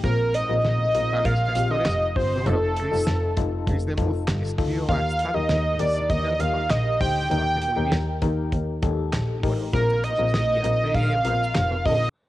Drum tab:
HH |xxxxxxxo|xxxxxxxo|xxxxxxxo|xxxxxxxo|
CP |------x-|------x-|------x-|------x-|
SD |--o---o-|--o---o-|--o---o-|--o---o-|
BD |o---o--o|---ooo-o|o---o--o|---ooo-o|

HH |xxxxxxxo|
CP |------x-|
SD |--o---o-|
BD |o---o--o|